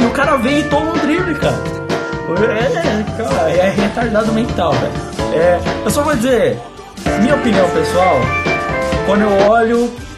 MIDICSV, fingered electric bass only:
0, 0, Header, 1, 2, 480
1, 0, Start_track
1, 0, Key_signature, -1, "minor"
1, 0, Tempo, 469484
1, 1453, Time_signature, 4, 2, 24, 8
1, 9691, End_track
2, 0, Start_track
2, 0, Title_t, "Fingered electric bass"
2, 0, Program_c, 0, 33
2, 0, Note_on_c, 0, 41, 90
2, 176, Note_off_c, 0, 41, 0
2, 238, Note_on_c, 0, 36, 85
2, 416, Note_off_c, 0, 36, 0
2, 481, Note_on_c, 0, 38, 99
2, 659, Note_off_c, 0, 38, 0
2, 728, Note_on_c, 0, 41, 89
2, 1080, Note_off_c, 0, 41, 0
2, 1207, Note_on_c, 0, 38, 83
2, 1384, Note_off_c, 0, 38, 0
2, 1451, Note_on_c, 0, 40, 93
2, 1694, Note_on_c, 0, 31, 83
2, 1709, Note_off_c, 0, 40, 0
2, 2046, Note_off_c, 0, 31, 0
2, 2173, Note_on_c, 0, 34, 81
2, 2350, Note_off_c, 0, 34, 0
2, 2420, Note_on_c, 0, 31, 93
2, 2595, Note_off_c, 0, 31, 0
2, 2663, Note_on_c, 0, 52, 82
2, 2837, Note_off_c, 0, 52, 0
2, 2890, Note_on_c, 0, 40, 90
2, 3069, Note_off_c, 0, 40, 0
2, 3141, Note_on_c, 0, 42, 90
2, 3317, Note_off_c, 0, 42, 0
2, 3383, Note_on_c, 0, 41, 103
2, 3733, Note_off_c, 0, 41, 0
2, 3857, Note_on_c, 0, 53, 93
2, 4035, Note_off_c, 0, 53, 0
2, 4104, Note_on_c, 0, 36, 95
2, 4280, Note_off_c, 0, 36, 0
2, 4340, Note_on_c, 0, 38, 99
2, 4516, Note_off_c, 0, 38, 0
2, 4590, Note_on_c, 0, 41, 83
2, 4763, Note_off_c, 0, 41, 0
2, 4822, Note_on_c, 0, 38, 85
2, 4998, Note_off_c, 0, 38, 0
2, 5060, Note_on_c, 0, 34, 77
2, 5237, Note_off_c, 0, 34, 0
2, 5306, Note_on_c, 0, 33, 103
2, 5480, Note_off_c, 0, 33, 0
2, 5541, Note_on_c, 0, 40, 83
2, 5891, Note_off_c, 0, 40, 0
2, 6021, Note_on_c, 0, 41, 92
2, 6196, Note_off_c, 0, 41, 0
2, 7219, Note_on_c, 0, 38, 103
2, 7479, Note_off_c, 0, 38, 0
2, 7581, Note_on_c, 0, 45, 90
2, 7840, Note_off_c, 0, 45, 0
2, 7937, Note_on_c, 0, 41, 94
2, 8283, Note_off_c, 0, 41, 0
2, 8412, Note_on_c, 0, 41, 93
2, 8585, Note_off_c, 0, 41, 0
2, 8647, Note_on_c, 0, 38, 94
2, 8735, Note_off_c, 0, 38, 0
2, 8884, Note_on_c, 0, 36, 93
2, 8972, Note_off_c, 0, 36, 0
2, 9010, Note_on_c, 0, 37, 85
2, 9096, Note_off_c, 0, 37, 0
2, 9122, Note_on_c, 0, 36, 113
2, 9691, Note_off_c, 0, 36, 0
2, 9691, End_track
0, 0, End_of_file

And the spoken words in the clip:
E o cara vem e toma um drible, cara. É, cara, é retardado mental, velho. É, eu só vou dizer, minha opinião pessoal, quando eu olho